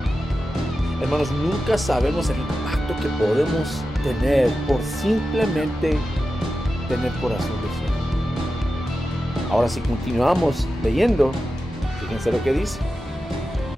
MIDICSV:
0, 0, Header, 1, 5, 480
1, 0, Start_track
1, 0, Key_signature, 1, "minor"
1, 0, Tempo, 490597
1, 55, Time_signature, 4, 2, 24, 8
1, 13461, End_track
2, 0, Start_track
2, 0, Title_t, "Lead electric guitar"
2, 0, Program_c, 0, 29
2, 34, Note_on_c, 0, 76, 112
2, 739, Note_off_c, 0, 76, 0
2, 739, Note_on_c, 0, 74, 112
2, 994, Note_off_c, 0, 74, 0
2, 998, Note_on_c, 0, 74, 88
2, 1682, Note_off_c, 0, 74, 0
2, 1992, Note_on_c, 0, 76, 96
2, 2217, Note_off_c, 0, 76, 0
2, 2221, Note_on_c, 0, 74, 84
2, 2706, Note_off_c, 0, 74, 0
2, 2706, Note_on_c, 0, 78, 100
2, 2925, Note_off_c, 0, 78, 0
2, 2936, Note_on_c, 0, 78, 102
2, 3609, Note_off_c, 0, 78, 0
2, 3875, Note_on_c, 0, 81, 117
2, 4818, Note_off_c, 0, 81, 0
2, 4830, Note_on_c, 0, 81, 114
2, 5514, Note_off_c, 0, 81, 0
2, 5824, Note_on_c, 0, 72, 106
2, 6057, Note_off_c, 0, 72, 0
2, 6058, Note_on_c, 0, 74, 101
2, 6532, Note_off_c, 0, 74, 0
2, 6536, Note_on_c, 0, 76, 106
2, 6765, Note_on_c, 0, 78, 121
2, 6773, Note_off_c, 0, 76, 0
2, 7008, Note_off_c, 0, 78, 0
2, 7011, Note_on_c, 0, 76, 100
2, 7229, Note_off_c, 0, 76, 0
2, 7233, Note_on_c, 0, 74, 98
2, 7482, Note_off_c, 0, 74, 0
2, 7490, Note_on_c, 0, 72, 85
2, 7724, Note_on_c, 0, 74, 109
2, 7730, Note_off_c, 0, 72, 0
2, 8679, Note_off_c, 0, 74, 0
2, 8683, Note_on_c, 0, 76, 88
2, 9362, Note_off_c, 0, 76, 0
2, 11589, Note_on_c, 0, 66, 106
2, 11819, Note_off_c, 0, 66, 0
2, 11823, Note_on_c, 0, 67, 93
2, 12050, Note_off_c, 0, 67, 0
2, 12054, Note_on_c, 0, 66, 100
2, 12301, Note_off_c, 0, 66, 0
2, 12301, Note_on_c, 0, 62, 84
2, 12540, Note_on_c, 0, 64, 99
2, 12546, Note_off_c, 0, 62, 0
2, 13273, Note_on_c, 0, 60, 80
2, 13284, Note_off_c, 0, 64, 0
2, 13461, Note_off_c, 0, 60, 0
2, 13461, End_track
3, 0, Start_track
3, 0, Title_t, "Distorted electric guitar"
3, 0, Program_c, 1, 30
3, 53, Note_on_c, 1, 40, 88
3, 72, Note_on_c, 1, 47, 98
3, 83, Note_on_c, 1, 52, 94
3, 516, Note_off_c, 1, 40, 0
3, 528, Note_on_c, 1, 40, 70
3, 531, Note_off_c, 1, 47, 0
3, 543, Note_on_c, 1, 47, 83
3, 545, Note_off_c, 1, 52, 0
3, 557, Note_on_c, 1, 52, 76
3, 755, Note_off_c, 1, 52, 0
3, 766, Note_on_c, 1, 52, 79
3, 789, Note_off_c, 1, 47, 0
3, 801, Note_on_c, 1, 47, 67
3, 997, Note_off_c, 1, 40, 0
3, 1009, Note_on_c, 1, 40, 80
3, 1014, Note_off_c, 1, 47, 0
3, 1025, Note_on_c, 1, 47, 89
3, 1028, Note_off_c, 1, 52, 0
3, 1040, Note_on_c, 1, 52, 87
3, 1472, Note_off_c, 1, 40, 0
3, 1483, Note_on_c, 1, 40, 75
3, 1488, Note_off_c, 1, 47, 0
3, 1500, Note_on_c, 1, 47, 78
3, 1502, Note_off_c, 1, 52, 0
3, 1514, Note_on_c, 1, 52, 90
3, 1709, Note_off_c, 1, 52, 0
3, 1721, Note_on_c, 1, 52, 84
3, 1737, Note_off_c, 1, 47, 0
3, 1749, Note_on_c, 1, 47, 65
3, 1944, Note_off_c, 1, 47, 0
3, 1948, Note_on_c, 1, 50, 99
3, 1949, Note_off_c, 1, 40, 0
3, 1949, Note_off_c, 1, 52, 0
3, 1966, Note_on_c, 1, 57, 102
3, 1977, Note_on_c, 1, 62, 100
3, 2433, Note_off_c, 1, 50, 0
3, 2437, Note_on_c, 1, 50, 78
3, 2448, Note_off_c, 1, 57, 0
3, 2452, Note_on_c, 1, 57, 84
3, 2464, Note_off_c, 1, 62, 0
3, 2468, Note_on_c, 1, 62, 86
3, 2670, Note_off_c, 1, 62, 0
3, 2673, Note_on_c, 1, 62, 72
3, 2703, Note_off_c, 1, 57, 0
3, 2707, Note_on_c, 1, 57, 66
3, 2911, Note_off_c, 1, 50, 0
3, 2915, Note_on_c, 1, 50, 76
3, 2919, Note_off_c, 1, 57, 0
3, 2930, Note_on_c, 1, 57, 91
3, 2942, Note_off_c, 1, 62, 0
3, 2946, Note_on_c, 1, 62, 94
3, 3381, Note_off_c, 1, 50, 0
3, 3393, Note_on_c, 1, 50, 78
3, 3396, Note_off_c, 1, 57, 0
3, 3407, Note_on_c, 1, 57, 78
3, 3415, Note_off_c, 1, 62, 0
3, 3419, Note_on_c, 1, 62, 78
3, 3623, Note_off_c, 1, 62, 0
3, 3626, Note_on_c, 1, 62, 83
3, 3643, Note_off_c, 1, 57, 0
3, 3655, Note_on_c, 1, 57, 71
3, 3858, Note_off_c, 1, 50, 0
3, 3870, Note_on_c, 1, 50, 97
3, 3875, Note_off_c, 1, 57, 0
3, 3886, Note_on_c, 1, 57, 95
3, 3894, Note_off_c, 1, 62, 0
3, 3898, Note_on_c, 1, 62, 111
3, 4332, Note_off_c, 1, 50, 0
3, 4344, Note_on_c, 1, 50, 76
3, 4347, Note_off_c, 1, 57, 0
3, 4358, Note_on_c, 1, 57, 78
3, 4370, Note_off_c, 1, 62, 0
3, 4374, Note_on_c, 1, 62, 83
3, 4582, Note_off_c, 1, 62, 0
3, 4586, Note_on_c, 1, 62, 83
3, 4602, Note_off_c, 1, 57, 0
3, 4613, Note_on_c, 1, 57, 68
3, 4811, Note_off_c, 1, 50, 0
3, 4822, Note_on_c, 1, 50, 84
3, 4827, Note_off_c, 1, 57, 0
3, 4838, Note_on_c, 1, 57, 85
3, 4851, Note_off_c, 1, 62, 0
3, 4855, Note_on_c, 1, 62, 82
3, 5295, Note_off_c, 1, 50, 0
3, 5307, Note_off_c, 1, 57, 0
3, 5307, Note_on_c, 1, 50, 75
3, 5319, Note_on_c, 1, 57, 79
3, 5329, Note_off_c, 1, 62, 0
3, 5333, Note_on_c, 1, 62, 93
3, 5538, Note_off_c, 1, 62, 0
3, 5542, Note_on_c, 1, 62, 82
3, 5560, Note_off_c, 1, 57, 0
3, 5572, Note_on_c, 1, 57, 76
3, 5777, Note_off_c, 1, 50, 0
3, 5780, Note_on_c, 1, 40, 99
3, 5790, Note_off_c, 1, 57, 0
3, 5797, Note_on_c, 1, 47, 110
3, 5810, Note_off_c, 1, 62, 0
3, 5811, Note_on_c, 1, 52, 102
3, 6264, Note_off_c, 1, 40, 0
3, 6268, Note_on_c, 1, 40, 84
3, 6275, Note_off_c, 1, 47, 0
3, 6287, Note_on_c, 1, 47, 77
3, 6300, Note_off_c, 1, 52, 0
3, 6304, Note_on_c, 1, 52, 87
3, 6500, Note_off_c, 1, 52, 0
3, 6504, Note_on_c, 1, 52, 88
3, 6525, Note_off_c, 1, 47, 0
3, 6537, Note_on_c, 1, 47, 57
3, 6743, Note_off_c, 1, 40, 0
3, 6747, Note_on_c, 1, 40, 86
3, 6752, Note_off_c, 1, 47, 0
3, 6764, Note_on_c, 1, 47, 81
3, 6771, Note_off_c, 1, 52, 0
3, 6775, Note_on_c, 1, 52, 92
3, 7218, Note_off_c, 1, 40, 0
3, 7221, Note_on_c, 1, 40, 73
3, 7232, Note_off_c, 1, 47, 0
3, 7244, Note_on_c, 1, 47, 82
3, 7255, Note_off_c, 1, 52, 0
3, 7259, Note_on_c, 1, 52, 84
3, 7463, Note_off_c, 1, 52, 0
3, 7467, Note_on_c, 1, 52, 87
3, 7483, Note_off_c, 1, 47, 0
3, 7494, Note_on_c, 1, 47, 73
3, 7697, Note_off_c, 1, 40, 0
3, 7701, Note_on_c, 1, 40, 90
3, 7705, Note_off_c, 1, 47, 0
3, 7716, Note_on_c, 1, 47, 110
3, 7720, Note_off_c, 1, 52, 0
3, 7732, Note_on_c, 1, 52, 100
3, 8175, Note_off_c, 1, 40, 0
3, 8187, Note_on_c, 1, 40, 77
3, 8191, Note_off_c, 1, 47, 0
3, 8203, Note_on_c, 1, 47, 80
3, 8205, Note_off_c, 1, 52, 0
3, 8217, Note_on_c, 1, 52, 85
3, 8424, Note_off_c, 1, 52, 0
3, 8435, Note_on_c, 1, 52, 83
3, 8452, Note_off_c, 1, 47, 0
3, 8463, Note_on_c, 1, 47, 63
3, 8657, Note_off_c, 1, 40, 0
3, 8669, Note_on_c, 1, 40, 75
3, 8672, Note_off_c, 1, 47, 0
3, 8684, Note_on_c, 1, 47, 88
3, 8687, Note_off_c, 1, 52, 0
3, 8699, Note_on_c, 1, 52, 86
3, 9128, Note_off_c, 1, 40, 0
3, 9140, Note_on_c, 1, 40, 71
3, 9145, Note_off_c, 1, 47, 0
3, 9156, Note_on_c, 1, 47, 79
3, 9159, Note_off_c, 1, 52, 0
3, 9171, Note_on_c, 1, 52, 79
3, 9374, Note_off_c, 1, 52, 0
3, 9386, Note_on_c, 1, 52, 78
3, 9408, Note_off_c, 1, 47, 0
3, 9419, Note_on_c, 1, 47, 71
3, 9616, Note_off_c, 1, 40, 0
3, 9618, Note_off_c, 1, 52, 0
3, 9633, Note_on_c, 1, 40, 94
3, 9635, Note_off_c, 1, 47, 0
3, 9648, Note_on_c, 1, 47, 96
3, 9662, Note_on_c, 1, 52, 97
3, 9876, Note_off_c, 1, 52, 0
3, 9888, Note_on_c, 1, 52, 70
3, 9903, Note_off_c, 1, 47, 0
3, 9915, Note_on_c, 1, 47, 59
3, 10108, Note_off_c, 1, 40, 0
3, 10120, Note_on_c, 1, 40, 75
3, 10127, Note_off_c, 1, 47, 0
3, 10138, Note_on_c, 1, 47, 82
3, 10141, Note_off_c, 1, 52, 0
3, 10153, Note_on_c, 1, 52, 84
3, 10347, Note_off_c, 1, 52, 0
3, 10358, Note_on_c, 1, 52, 82
3, 10376, Note_off_c, 1, 47, 0
3, 10388, Note_on_c, 1, 47, 67
3, 10602, Note_off_c, 1, 40, 0
3, 10832, Note_off_c, 1, 52, 0
3, 10844, Note_on_c, 1, 52, 76
3, 10863, Note_off_c, 1, 47, 0
3, 10875, Note_on_c, 1, 47, 65
3, 11084, Note_on_c, 1, 40, 86
3, 11087, Note_off_c, 1, 47, 0
3, 11099, Note_on_c, 1, 47, 88
3, 11103, Note_off_c, 1, 52, 0
3, 11115, Note_on_c, 1, 52, 103
3, 11553, Note_off_c, 1, 40, 0
3, 11560, Note_off_c, 1, 47, 0
3, 11568, Note_off_c, 1, 52, 0
3, 11581, Note_on_c, 1, 40, 75
3, 11815, Note_on_c, 1, 55, 66
3, 12056, Note_on_c, 1, 66, 73
3, 12297, Note_on_c, 1, 59, 66
3, 12520, Note_off_c, 1, 55, 0
3, 12532, Note_on_c, 1, 55, 73
3, 12779, Note_on_c, 1, 52, 67
3, 12782, Note_off_c, 1, 40, 0
3, 13012, Note_off_c, 1, 55, 0
3, 13023, Note_on_c, 1, 55, 68
3, 13255, Note_off_c, 1, 52, 0
3, 13267, Note_on_c, 1, 52, 71
3, 13296, Note_off_c, 1, 66, 0
3, 13461, Note_off_c, 1, 52, 0
3, 13461, Note_off_c, 1, 55, 0
3, 13461, Note_off_c, 1, 59, 0
3, 13461, End_track
4, 0, Start_track
4, 0, Title_t, "Picked electric bass"
4, 0, Program_c, 2, 34
4, 56, Note_on_c, 2, 28, 88
4, 242, Note_off_c, 2, 28, 0
4, 294, Note_on_c, 2, 28, 92
4, 480, Note_off_c, 2, 28, 0
4, 539, Note_on_c, 2, 28, 100
4, 724, Note_off_c, 2, 28, 0
4, 769, Note_on_c, 2, 40, 91
4, 956, Note_off_c, 2, 40, 0
4, 1012, Note_on_c, 2, 28, 96
4, 1198, Note_off_c, 2, 28, 0
4, 1257, Note_on_c, 2, 28, 98
4, 1441, Note_off_c, 2, 28, 0
4, 1488, Note_on_c, 2, 28, 97
4, 1675, Note_off_c, 2, 28, 0
4, 1725, Note_on_c, 2, 36, 84
4, 1913, Note_off_c, 2, 36, 0
4, 1964, Note_on_c, 2, 38, 92
4, 2152, Note_off_c, 2, 38, 0
4, 2202, Note_on_c, 2, 38, 95
4, 2390, Note_off_c, 2, 38, 0
4, 2436, Note_on_c, 2, 38, 93
4, 2626, Note_off_c, 2, 38, 0
4, 2678, Note_on_c, 2, 38, 91
4, 2867, Note_off_c, 2, 38, 0
4, 2916, Note_on_c, 2, 38, 97
4, 3106, Note_off_c, 2, 38, 0
4, 3150, Note_on_c, 2, 45, 102
4, 3342, Note_off_c, 2, 45, 0
4, 3398, Note_on_c, 2, 38, 95
4, 3586, Note_off_c, 2, 38, 0
4, 3628, Note_on_c, 2, 38, 87
4, 3820, Note_off_c, 2, 38, 0
4, 3869, Note_on_c, 2, 38, 99
4, 4061, Note_off_c, 2, 38, 0
4, 4110, Note_on_c, 2, 38, 93
4, 4301, Note_off_c, 2, 38, 0
4, 4343, Note_on_c, 2, 38, 105
4, 4537, Note_off_c, 2, 38, 0
4, 4590, Note_on_c, 2, 50, 98
4, 4781, Note_off_c, 2, 50, 0
4, 4823, Note_on_c, 2, 38, 96
4, 5017, Note_off_c, 2, 38, 0
4, 5063, Note_on_c, 2, 38, 97
4, 5256, Note_off_c, 2, 38, 0
4, 5296, Note_on_c, 2, 38, 100
4, 5492, Note_off_c, 2, 38, 0
4, 5548, Note_on_c, 2, 38, 88
4, 5739, Note_off_c, 2, 38, 0
4, 5785, Note_on_c, 2, 28, 96
4, 5978, Note_off_c, 2, 28, 0
4, 6029, Note_on_c, 2, 28, 94
4, 6220, Note_off_c, 2, 28, 0
4, 6260, Note_on_c, 2, 28, 98
4, 6454, Note_off_c, 2, 28, 0
4, 6508, Note_on_c, 2, 28, 92
4, 6699, Note_off_c, 2, 28, 0
4, 6750, Note_on_c, 2, 28, 102
4, 6940, Note_off_c, 2, 28, 0
4, 6988, Note_on_c, 2, 35, 98
4, 7179, Note_off_c, 2, 35, 0
4, 7229, Note_on_c, 2, 28, 98
4, 7420, Note_off_c, 2, 28, 0
4, 7478, Note_on_c, 2, 28, 94
4, 7665, Note_off_c, 2, 28, 0
4, 7710, Note_on_c, 2, 28, 98
4, 7900, Note_off_c, 2, 28, 0
4, 7948, Note_on_c, 2, 28, 93
4, 8139, Note_off_c, 2, 28, 0
4, 8196, Note_on_c, 2, 28, 97
4, 8384, Note_off_c, 2, 28, 0
4, 8425, Note_on_c, 2, 40, 89
4, 8618, Note_off_c, 2, 40, 0
4, 8673, Note_on_c, 2, 28, 99
4, 8863, Note_off_c, 2, 28, 0
4, 8911, Note_on_c, 2, 28, 92
4, 9101, Note_off_c, 2, 28, 0
4, 9149, Note_on_c, 2, 28, 89
4, 9340, Note_off_c, 2, 28, 0
4, 9392, Note_on_c, 2, 28, 85
4, 9583, Note_off_c, 2, 28, 0
4, 9633, Note_on_c, 2, 28, 88
4, 9798, Note_off_c, 2, 28, 0
4, 9877, Note_on_c, 2, 28, 91
4, 10041, Note_off_c, 2, 28, 0
4, 10119, Note_on_c, 2, 28, 89
4, 10282, Note_off_c, 2, 28, 0
4, 10362, Note_on_c, 2, 35, 88
4, 10525, Note_off_c, 2, 35, 0
4, 10604, Note_on_c, 2, 28, 95
4, 10766, Note_off_c, 2, 28, 0
4, 10845, Note_on_c, 2, 35, 92
4, 11008, Note_off_c, 2, 35, 0
4, 11081, Note_on_c, 2, 28, 93
4, 11408, Note_off_c, 2, 28, 0
4, 11562, Note_on_c, 2, 28, 78
4, 11723, Note_off_c, 2, 28, 0
4, 11807, Note_on_c, 2, 28, 85
4, 11968, Note_off_c, 2, 28, 0
4, 12048, Note_on_c, 2, 40, 85
4, 12209, Note_off_c, 2, 40, 0
4, 12290, Note_on_c, 2, 28, 84
4, 12450, Note_off_c, 2, 28, 0
4, 12530, Note_on_c, 2, 28, 94
4, 12691, Note_off_c, 2, 28, 0
4, 12772, Note_on_c, 2, 38, 84
4, 12933, Note_off_c, 2, 38, 0
4, 13012, Note_on_c, 2, 28, 83
4, 13173, Note_off_c, 2, 28, 0
4, 13254, Note_on_c, 2, 28, 78
4, 13416, Note_off_c, 2, 28, 0
4, 13461, End_track
5, 0, Start_track
5, 0, Title_t, "Drums"
5, 60, Note_on_c, 9, 36, 115
5, 66, Note_on_c, 9, 49, 84
5, 158, Note_off_c, 9, 36, 0
5, 164, Note_off_c, 9, 49, 0
5, 297, Note_on_c, 9, 36, 84
5, 302, Note_on_c, 9, 49, 64
5, 395, Note_off_c, 9, 36, 0
5, 400, Note_off_c, 9, 49, 0
5, 534, Note_on_c, 9, 49, 90
5, 543, Note_on_c, 9, 38, 116
5, 632, Note_off_c, 9, 49, 0
5, 640, Note_off_c, 9, 38, 0
5, 773, Note_on_c, 9, 36, 89
5, 773, Note_on_c, 9, 49, 64
5, 871, Note_off_c, 9, 36, 0
5, 871, Note_off_c, 9, 49, 0
5, 1016, Note_on_c, 9, 49, 97
5, 1114, Note_off_c, 9, 49, 0
5, 1248, Note_on_c, 9, 49, 66
5, 1346, Note_off_c, 9, 49, 0
5, 1482, Note_on_c, 9, 49, 95
5, 1491, Note_on_c, 9, 38, 120
5, 1580, Note_off_c, 9, 49, 0
5, 1589, Note_off_c, 9, 38, 0
5, 1727, Note_on_c, 9, 49, 71
5, 1825, Note_off_c, 9, 49, 0
5, 1959, Note_on_c, 9, 49, 87
5, 1964, Note_on_c, 9, 36, 121
5, 2057, Note_off_c, 9, 49, 0
5, 2061, Note_off_c, 9, 36, 0
5, 2202, Note_on_c, 9, 49, 63
5, 2203, Note_on_c, 9, 36, 87
5, 2300, Note_off_c, 9, 49, 0
5, 2301, Note_off_c, 9, 36, 0
5, 2437, Note_on_c, 9, 49, 94
5, 2446, Note_on_c, 9, 38, 122
5, 2535, Note_off_c, 9, 49, 0
5, 2543, Note_off_c, 9, 38, 0
5, 2672, Note_on_c, 9, 49, 68
5, 2677, Note_on_c, 9, 36, 90
5, 2770, Note_off_c, 9, 49, 0
5, 2774, Note_off_c, 9, 36, 0
5, 2909, Note_on_c, 9, 49, 92
5, 3007, Note_off_c, 9, 49, 0
5, 3155, Note_on_c, 9, 49, 68
5, 3253, Note_off_c, 9, 49, 0
5, 3381, Note_on_c, 9, 49, 88
5, 3390, Note_on_c, 9, 38, 116
5, 3479, Note_off_c, 9, 49, 0
5, 3488, Note_off_c, 9, 38, 0
5, 3631, Note_on_c, 9, 49, 66
5, 3728, Note_off_c, 9, 49, 0
5, 3869, Note_on_c, 9, 49, 79
5, 3872, Note_on_c, 9, 36, 108
5, 3967, Note_off_c, 9, 49, 0
5, 3970, Note_off_c, 9, 36, 0
5, 4112, Note_on_c, 9, 49, 62
5, 4113, Note_on_c, 9, 36, 89
5, 4210, Note_off_c, 9, 49, 0
5, 4211, Note_off_c, 9, 36, 0
5, 4353, Note_on_c, 9, 49, 90
5, 4362, Note_on_c, 9, 38, 118
5, 4451, Note_off_c, 9, 49, 0
5, 4459, Note_off_c, 9, 38, 0
5, 4590, Note_on_c, 9, 36, 94
5, 4590, Note_on_c, 9, 49, 67
5, 4688, Note_off_c, 9, 36, 0
5, 4688, Note_off_c, 9, 49, 0
5, 4828, Note_on_c, 9, 49, 91
5, 4926, Note_off_c, 9, 49, 0
5, 5063, Note_on_c, 9, 49, 64
5, 5161, Note_off_c, 9, 49, 0
5, 5296, Note_on_c, 9, 49, 91
5, 5305, Note_on_c, 9, 38, 124
5, 5394, Note_off_c, 9, 49, 0
5, 5403, Note_off_c, 9, 38, 0
5, 5544, Note_on_c, 9, 49, 66
5, 5642, Note_off_c, 9, 49, 0
5, 5790, Note_on_c, 9, 49, 93
5, 5791, Note_on_c, 9, 36, 113
5, 5887, Note_off_c, 9, 49, 0
5, 5889, Note_off_c, 9, 36, 0
5, 6029, Note_on_c, 9, 49, 68
5, 6032, Note_on_c, 9, 36, 86
5, 6127, Note_off_c, 9, 49, 0
5, 6130, Note_off_c, 9, 36, 0
5, 6271, Note_on_c, 9, 49, 95
5, 6280, Note_on_c, 9, 38, 127
5, 6369, Note_off_c, 9, 49, 0
5, 6378, Note_off_c, 9, 38, 0
5, 6509, Note_on_c, 9, 49, 70
5, 6511, Note_on_c, 9, 36, 93
5, 6607, Note_off_c, 9, 49, 0
5, 6609, Note_off_c, 9, 36, 0
5, 6749, Note_on_c, 9, 49, 92
5, 6847, Note_off_c, 9, 49, 0
5, 6986, Note_on_c, 9, 49, 69
5, 7084, Note_off_c, 9, 49, 0
5, 7226, Note_on_c, 9, 49, 85
5, 7235, Note_on_c, 9, 38, 118
5, 7324, Note_off_c, 9, 49, 0
5, 7333, Note_off_c, 9, 38, 0
5, 7463, Note_on_c, 9, 49, 67
5, 7561, Note_off_c, 9, 49, 0
5, 7704, Note_on_c, 9, 49, 86
5, 7709, Note_on_c, 9, 36, 113
5, 7802, Note_off_c, 9, 49, 0
5, 7807, Note_off_c, 9, 36, 0
5, 7944, Note_on_c, 9, 49, 64
5, 7949, Note_on_c, 9, 36, 84
5, 8041, Note_off_c, 9, 49, 0
5, 8046, Note_off_c, 9, 36, 0
5, 8181, Note_on_c, 9, 49, 88
5, 8189, Note_on_c, 9, 38, 112
5, 8278, Note_off_c, 9, 49, 0
5, 8287, Note_off_c, 9, 38, 0
5, 8426, Note_on_c, 9, 49, 65
5, 8430, Note_on_c, 9, 36, 97
5, 8524, Note_off_c, 9, 49, 0
5, 8528, Note_off_c, 9, 36, 0
5, 8678, Note_on_c, 9, 49, 89
5, 8776, Note_off_c, 9, 49, 0
5, 8911, Note_on_c, 9, 49, 60
5, 9009, Note_off_c, 9, 49, 0
5, 9152, Note_on_c, 9, 49, 88
5, 9161, Note_on_c, 9, 38, 115
5, 9250, Note_off_c, 9, 49, 0
5, 9258, Note_off_c, 9, 38, 0
5, 9394, Note_on_c, 9, 49, 61
5, 9492, Note_off_c, 9, 49, 0
5, 9632, Note_on_c, 9, 51, 98
5, 9636, Note_on_c, 9, 36, 108
5, 9730, Note_off_c, 9, 51, 0
5, 9734, Note_off_c, 9, 36, 0
5, 9768, Note_on_c, 9, 38, 34
5, 9866, Note_off_c, 9, 38, 0
5, 9880, Note_on_c, 9, 51, 74
5, 9978, Note_off_c, 9, 51, 0
5, 10128, Note_on_c, 9, 51, 107
5, 10137, Note_on_c, 9, 38, 114
5, 10226, Note_off_c, 9, 51, 0
5, 10235, Note_off_c, 9, 38, 0
5, 10363, Note_on_c, 9, 36, 88
5, 10366, Note_on_c, 9, 51, 79
5, 10461, Note_off_c, 9, 36, 0
5, 10464, Note_off_c, 9, 51, 0
5, 10605, Note_on_c, 9, 36, 90
5, 10606, Note_on_c, 9, 51, 100
5, 10703, Note_off_c, 9, 36, 0
5, 10704, Note_off_c, 9, 51, 0
5, 10845, Note_on_c, 9, 36, 88
5, 10847, Note_on_c, 9, 51, 74
5, 10943, Note_off_c, 9, 36, 0
5, 10945, Note_off_c, 9, 51, 0
5, 11086, Note_on_c, 9, 51, 99
5, 11095, Note_on_c, 9, 38, 112
5, 11184, Note_off_c, 9, 51, 0
5, 11193, Note_off_c, 9, 38, 0
5, 11330, Note_on_c, 9, 51, 69
5, 11428, Note_off_c, 9, 51, 0
5, 11461, Note_on_c, 9, 38, 30
5, 11559, Note_off_c, 9, 38, 0
5, 11567, Note_on_c, 9, 36, 99
5, 11568, Note_on_c, 9, 57, 105
5, 11665, Note_off_c, 9, 36, 0
5, 11666, Note_off_c, 9, 57, 0
5, 12047, Note_on_c, 9, 46, 56
5, 12056, Note_on_c, 9, 38, 113
5, 12145, Note_off_c, 9, 46, 0
5, 12154, Note_off_c, 9, 38, 0
5, 12290, Note_on_c, 9, 36, 87
5, 12388, Note_off_c, 9, 36, 0
5, 12532, Note_on_c, 9, 36, 84
5, 12532, Note_on_c, 9, 46, 56
5, 12629, Note_off_c, 9, 36, 0
5, 12630, Note_off_c, 9, 46, 0
5, 13011, Note_on_c, 9, 46, 60
5, 13019, Note_on_c, 9, 38, 111
5, 13108, Note_off_c, 9, 46, 0
5, 13117, Note_off_c, 9, 38, 0
5, 13256, Note_on_c, 9, 36, 86
5, 13353, Note_off_c, 9, 36, 0
5, 13461, End_track
0, 0, End_of_file